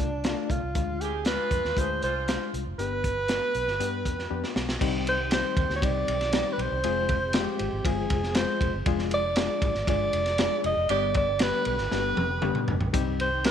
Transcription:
Already playing: D4
0.00 C2
0.24 A3 D4 F4, snare, closed hi-hat
0.50 C2 F4, kick, closed hi-hat
0.63 C2
0.75 D2 G#3 D4 F4, kick, closed hi-hat
1.01 C4 D#4 G4 G#4, closed hi-hat
1.25 G#3 D4 F4 B4, snare, closed hi-hat
1.51 F2, kick, closed hi-hat
1.65 D#2, snare
1.76 D2 G#3 D4 F4 G#4 C5, kick, closed hi-hat
2.02 C2 G#3 D4 F4 C5, closed hi-hat
2.28 G#3 D4 F4, snare, closed hi-hat
2.54 C2, closed hi-hat
2.66 F1
2.78 G1 B3 D4 G4 B4, closed hi-hat
3.04 kick, closed hi-hat
3.28 B3 D4 G4, snare, closed hi-hat
3.54 B1, closed hi-hat
3.67 G1, snare
3.80 G2 B3 D4 G4, closed hi-hat
4.05 F2, kick, closed hi-hat
4.19 snare
4.30 F2 B3 D4 G4
4.44 snare
4.56 B1, snare
4.69 snare
4.80 C2 D#3 G3 C4 D#4 G4, kick, crash
5.07 C5, ride
5.31 G3 C4 D#4 G4 C5, snare, ride
5.57 D#2, kick, ride
5.70 D2, snare
5.76 C#5
5.82 C2 G3 C4 D#4 G4 D5, kick, ride
6.08 B1, ride
6.21 snare, ride
6.33 G3 C4 D#4 G4, snare, ride
6.53 B4
6.58 B1 C5, ride
6.72 C2
6.84 F1 F3 G#3 C4 F4 G#4, ride
7.09 kick, ride
7.33 G#3 C4 F4 G4 C5, snare, ride
7.59 G#1, ride
7.73 G#1
7.85 G1 G#3 C4 F4 G#4, kick, ride
8.10 F1, kick, ride
8.23 snare
8.35 G#3 C4 F4 G#4 C5, snare, ride
8.61 F1, kick, ride
8.74 G1
8.86 F1 G#3 D4 F4 G#4, kick, ride
8.99 snare
9.11 D5, ride
9.36 G#3 D4 F4 G#4, snare, ride
9.62 G#1, kick, ride
9.75 G#1, snare
9.87 G1 G#3 D4 F4 G#4 D5, kick, ride
10.13 F1, ride
10.26 snare, ride
10.38 G#3 D4 F4 G#4, snare, ride
10.64 F1 D#5, ride
10.77 F1
10.89 G1 D3 G3 B3 D4 G4 D5, ride
11.14 D5, kick, ride
11.39 G3 B3 D4 G4 B4, snare, ride
11.65 B1 B4, ride
11.78 G#1, snare
11.91 G1 G3 B3 D4 G4, snare
12.16 F1, high tom
12.42 G3 B3 D4 G4, mid tom
12.55 mid tom
12.68 F1, floor tom
12.81 B1, floor tom
12.93 C2 D#3 G3 C4 D#4 G4, kick, hi-hat pedal, ride
13.20 C5, ride
13.44 G3 C4 D#4 G4 C5, snare, ride

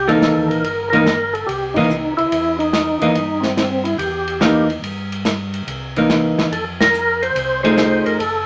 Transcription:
Already playing: C2
0.08 E3 A#3 D#4 A4, ride
0.22 snare, hi-hat pedal, ride
0.36 D#2
0.48 A#1 A#4, ride
0.64 G1, ride
0.90 E3 A#3 D#4 A#4, ride
1.06 snare, hi-hat pedal, ride
1.33 A4, ride
1.46 C2 G4, ride
1.74 E3 A#3 D#4, kick, ride
1.90 hi-hat pedal
2.17 C2 E4, ride
2.32 E2, ride
2.59 D#4, ride
2.73 snare, hi-hat pedal, ride
2.99 E2 E3 A#3 D#4, ride
3.15 G2, ride
3.40 C4, snare, ride
3.57 snare, hi-hat pedal, ride
3.84 E4, ride
3.98 E2 G4, ride
4.28 ride
4.41 E3 A#3 D#4, snare, hi-hat pedal, ride
4.70 ride
4.82 G2, ride
5.12 ride
5.25 snare, hi-hat pedal, ride
5.54 ride
5.67 C2, ride
5.96 E3 A#3 D#4, ride
6.10 snare, hi-hat pedal, ride
6.38 C2, snare, ride
6.51 F2 A4, ride
6.81 A#4, snare, ride
6.94 hi-hat pedal
7.22 C5, ride
7.35 C2, ride
7.63 F3 A3 D#4 G#4 C5, ride
7.77 snare, hi-hat pedal, ride
8.05 F1 A#4, ride
8.18 F#1 A4, ride

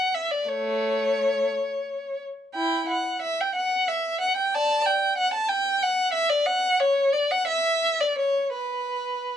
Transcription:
Already playing: F#5
0.14 E5
0.31 D5
0.48 A3 C#5
2.55 E4 G5
2.89 F#5
3.22 E5
3.41 G5
3.55 F#5
3.88 E5
4.21 F#5
4.37 G5
4.54 D5 A5
4.86 G5
5.18 F#5
5.34 A5
5.49 G5
5.82 F#5
6.13 E5
6.30 D5
6.46 F#5
6.80 C#5
7.13 D5
7.31 F#5
7.47 E5
8.00 D5
8.18 C#5
8.54 B4

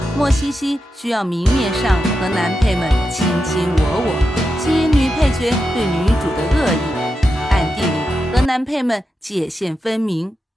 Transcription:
Already playing: E2 B2 E3 G#3 B3 E4 G#4 B4 D5 E5 G#5 E6
0.01 A1 E3 G#3 B3 G#4, ride
0.30 kick, crash
1.45 B1 B2 F#3 B3 D4 F#4 B4 D5 F#5 D6, kick, crash
1.50 F#4
1.75 B1 B3 D4 F#4 E5, crash
1.90 B3 D4 F#4, kick
2.03 B1 B2 F#3 B3 D4 F#4 B4 D5, snare, crash
2.32 A2 F#3 B3 D4 F#4 B4 E5 F#5, crash
2.47 muted clean electric guitar stroke
2.61 B1 F#3 B3 D4 F#4 B4 D5 F#5, kick, crash
2.75 B3 D4 F#4
2.90 B1 F#3 B3 D4 F#4, kick, crash
3.06 muted clean electric guitar stroke
3.19 E2 B2 F#3 B3 D4 F#4 B4 D5, snare, crash
3.47 D#2 F#3 B3 F#4, crash
3.51 D4 F#4
3.77 E1 E2 B2 F#3 G#3 B3 E4 F#4 G#4 D5 E5 G#5 E6, kick, crash
4.04 D2 B3 F#4 E5, crash
4.08 F#3 G#3
4.21 F#3 G#3 B3 E4, kick
4.34 E1 E2 B2 F#3 G#3 B3 F#4 G#4 E5, snare, crash
4.39 E4
4.64 E1 F#3 G#3 B3 E4 F#4 G#4 E5 F#5, crash
4.80 muted clean electric guitar stroke
4.92 B1 F#3 G#3 B3 F#4 G#4 B4 G#5, kick, crash
5.07 F#3 G#3 B3 E4
5.21 E1 F#3 G#3 B3 E4 F#4 E5, kick, crash
5.37 muted clean electric guitar stroke
5.50 E1 E2 B2 F#3 G#3 B3 E4 F#4 G#4 E5 F#5, snare, crash
5.79 D2 F#3 G#3 B3 E4 F#4, crash
6.07 D2 D3 F#3 A3 D4 E4 F#4 D5 E5 F#5 A5, kick, crash
6.35 D2 A3 E4 F#4, crash
6.39 E5
6.51 A3 D4 E4, kick
6.65 D2 D3 F#3 A3 D4 E4 F#4 D5 E5, snare, crash
6.93 B2 F#3 A3 D4 E4 F#4 D5 E5, crash
6.97 F#5
7.09 muted clean electric guitar stroke
7.16 E5
7.21 D2 D3 A3 E4 F#4 D5 E5 F#5, kick, crash
7.36 A3 D4 E4
7.49 D2 F#3 A3 D4 E4 F#4, kick, crash
7.65 muted clean electric guitar stroke
7.78 F#2 D3 F#3 A3 D4 E4 F#4 D5 E5 F#5, crash
7.82 snare
8.06 E1 E2 B2 F#3 G#3 B3 E4 F#4 G#4 B4 G#5, crash
8.11 F#4 E5
8.35 E1 E2 B2 F#3 G#3 B3 E4 F#4 D5, kick, crash

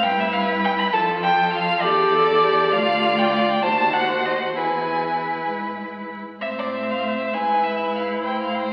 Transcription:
0.03 G2 E4 B4 G5
0.20 E5
0.32 F5
0.64 G5
0.78 B5
0.93 F2 F4 A4 A5
1.23 G5
1.52 F5
1.81 E2 G4 A4 D5
2.14 A4
2.43 G4
2.72 D2 F4 D5 F5
3.18 G5
3.32 F5
3.49 G5
3.62 D#2 F#4 C5 A5
3.93 F#5
4.25 D#5
4.40 F#5
4.55 E2 E4 B4 G#5
5.49 G#2
6.41 A2 C4 C5 E5
6.59 D5
6.73 E5
6.91 F5
7.04 E5
7.33 G#2 E4 B4 G#5
7.64 E5
7.95 F5
8.24 A2 C5 G5
8.42 F5
8.55 G5

